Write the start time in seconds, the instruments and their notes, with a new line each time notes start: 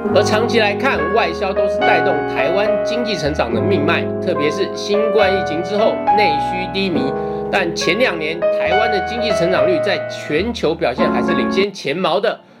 Already playing: grand piano F4 G4
0.04 grand piano G#3 B3
0.08 upright bass G#1, grand piano D#3
0.15 grand piano F#4
0.93 upright bass D#2
0.98 grand piano C#5
1.56 grand piano D#5
1.78 upright bass B1, grand piano C#4 F#4 G#4 F#5
2.39 grand piano E5
2.66 grand piano D#5
3.24 upright bass D#2
3.48 upright bass G#1, grand piano F#3 G#3
3.55 grand piano C4
3.60 grand piano E4
4.35 grand piano C5
4.94 grand piano D5
5.19 upright bass E1, grand piano F#5
5.78 grand piano B3 E5
5.86 grand piano D4
6.07 upright bass B1, grand piano G#5
6.94 upright bass C#2, grand piano D#3 E3 G#3 B4
7.81 grand piano C#5
8.39 grand piano D#5, muted upright bass stroke
8.65 upright bass E2
8.71 grand piano F#5
9.18 grand piano D#5
9.30 grand piano E5
9.52 upright bass A#2
9.57 grand piano D#5
10.38 upright bass D#2
10.98 grand piano F#3 A3 C#4 F4
11.28 grand piano C#5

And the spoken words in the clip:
而长期来看，外销都是带动台湾经济成长的命脉，特别是新冠疫情之后，内需低迷。但前两年台湾的经济成长率在全球表现还是领先前茅的，